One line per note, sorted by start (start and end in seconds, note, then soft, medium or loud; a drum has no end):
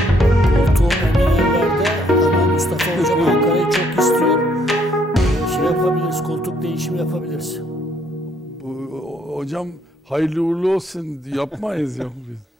0.00 1.36 A#2 medium
0.00 1.36 G#3 medium
0.00 3.23 F#4 medium
0.09 0.17 F#1 loud
0.20 0.44 F#2 loud
0.20 0.31 A#3 medium
0.20 0.29 C#4 medium
0.20 0.31 F#4 medium
0.20 0.31 G#4 medium
0.20 0.65 A#4 medium
0.20 kick medium
0.32 0.41 A#3 medium
0.44 0.87 A#3 medium
0.44 0.87 F#4 medium
0.44 0.87 G#4 medium
0.44 muted clean electric guitar stroke soft
0.44 kick medium
0.56 0.65 C#4 medium
0.67 0.83 F#1 medium
0.67 0.77 D#4 medium
0.67 kick medium
0.91 muted clean electric guitar stroke soft
0.91 clap loud
1.03 1.11 G#1 medium
1.15 1.23 E1 loud
1.15 1.24 C#4 medium
1.15 1.24 C#5 medium
1.15 kick medium
1.27 1.35 F1 medium
1.27 1.36 D#4 medium
1.38 1.71 F#2 medium
1.38 3.25 F#2 medium
1.38 5.12 D#3 medium
1.38 3.25 A#3 medium
1.38 1.71 A#3 medium
1.38 1.71 D#4 medium
1.38 1.71 F#4 medium
1.38 1.57 A#4 loud
1.62 1.81 G#4 medium
1.86 clap loud
2.09 2.20 F#2 medium
2.09 2.20 A#3 medium
2.09 2.20 D#4 medium
2.09 2.20 F#4 medium
2.09 2.53 A#4 medium
2.32 2.76 F#2 medium
2.32 2.76 A#3 medium
2.32 2.76 D#4 medium
2.32 2.76 F#4 medium
2.80 clap loud
3.04 3.13 A#4 medium
3.27 3.60 B3 medium
3.27 5.14 B3 medium
3.27 3.60 D#4 medium
3.27 3.46 G#4 medium
3.27 5.14 G#4 medium
3.27 3.60 G#4 medium
3.51 3.70 G#4 medium
3.75 clap loud
3.98 4.09 B3 medium
3.98 4.09 D#4 medium
3.98 4.09 F#4 medium
3.98 4.42 A#4 medium
4.21 4.65 B3 medium
4.21 4.65 D#4 medium
4.21 4.65 B4 medium
4.69 4.78 G#4 medium
4.69 clap loud
4.93 5.02 G#4 medium
5.14 9.70 D#3 medium
5.14 9.82 A#3 medium
5.14 9.70 A#3 medium
5.14 9.84 D#4 medium
5.14 9.70 F#4 medium
5.14 6.54 F#4 medium
5.14 kick loud
5.14 snare medium
5.14 crash medium
5.18 9.86 F#4 medium